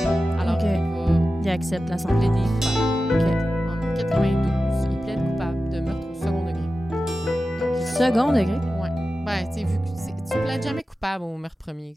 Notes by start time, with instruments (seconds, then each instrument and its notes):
Already playing: steel-string acoustic guitar E3
0.04 upright bass E2, steel-string acoustic guitar E2 B3 G4, felt piano G4 E5
0.41 steel-string acoustic guitar B3
0.75 steel-string acoustic guitar G4
1.07 upright bass E2, steel-string acoustic guitar E3
1.77 steel-string acoustic guitar B3
2.08 upright bass A1, steel-string acoustic guitar A2 E4, felt piano B3 G4
2.43 steel-string acoustic guitar A3
2.61 steel-string acoustic guitar C4
2.75 steel-string acoustic guitar E4, felt piano A4
2.80 felt piano C4
3.10 upright bass A1, steel-string acoustic guitar E3, felt piano B4
3.14 felt piano E4
3.82 steel-string acoustic guitar C4
4.11 upright bass C2, steel-string acoustic guitar C3 C4, felt piano E5
4.16 steel-string acoustic guitar E4, felt piano G4
4.47 steel-string acoustic guitar C4
4.83 steel-string acoustic guitar E4
5.16 upright bass C2, steel-string acoustic guitar E3
5.87 steel-string acoustic guitar C4
6.21 steel-string acoustic guitar E2 B3, felt piano G4
6.55 steel-string acoustic guitar B3
6.90 steel-string acoustic guitar E4, felt piano A4
7.07 steel-string acoustic guitar G4
7.23 steel-string acoustic guitar E3, felt piano B4
7.59 steel-string acoustic guitar B3, felt piano B4
7.92 steel-string acoustic guitar G4, felt piano D5
8.27 steel-string acoustic guitar E2 B3 G4, felt piano E5
8.62 steel-string acoustic guitar B3
8.97 steel-string acoustic guitar G4
9.29 steel-string acoustic guitar E2
9.63 steel-string acoustic guitar F#2
9.98 steel-string acoustic guitar G2
10.31 steel-string acoustic guitar A2 C4 E4, felt piano C5
10.35 steel-string acoustic guitar A4
10.67 steel-string acoustic guitar C4